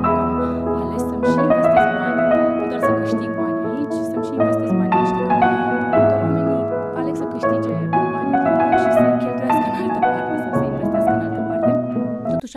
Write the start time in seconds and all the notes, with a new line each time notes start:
Already playing: E1 E2 G#3 D#5 B5 D#6
0.04 G#4 E5 B5 E6
0.37 B4
0.66 G#4
0.96 B3
1.23 E2 B4
1.38 C#5
1.50 E3 D#5
1.64 E5
1.77 G#4 F#5
2.06 B3
2.18 E5
2.31 E4 D#5
2.59 G#4
2.83 A2 C#5
3.12 A3
3.38 E4
3.64 A4
3.90 E4
4.16 A4
4.37 A2 D#5
4.69 F#3
4.92 F#4 A5
5.19 B4
5.30 G#5
5.42 F#4 F#5
5.71 B3
5.93 G#2 E5
6.21 E3
6.46 G#4
6.71 B4
6.96 E4
7.20 G#4
7.43 A2 C#5
7.71 E3
7.93 F#4 G#5
8.22 C#4
8.33 F#5
8.45 E4 E5
8.60 G#5
8.72 F#4 F#5
8.85 E5
8.96 B2 D#5
9.26 B3
9.49 D#4 A5
9.78 F#4
9.89 G#5
10.02 B4 F#5
10.30 D#4
10.53 C#2 C#5
10.82 G#3 E4
10.94 E5
11.07 A2 F#5
11.37 A3 E4
11.50 E5
11.63 B2 D#5
11.95 A3 B3
12.25 E2 E5